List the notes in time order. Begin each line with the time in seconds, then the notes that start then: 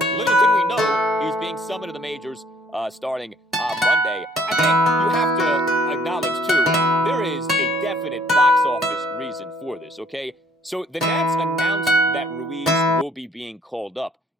Already playing: E3 E5
0.01 C#5
0.27 B4
0.77 A3 A4
3.53 A5
3.69 B5 C#6
3.77 A5
3.82 F#5
4.36 E5
4.51 F#5
4.58 E3
4.63 E5
4.86 B3
5.13 E4
5.40 F#4
5.67 B4
6.23 E5
6.49 F#5
6.66 E3
6.74 E5
7.49 C#5
8.29 B4
8.82 E5
11.01 E3 E5
11.58 F#5
11.87 F#5
12.66 E3 E5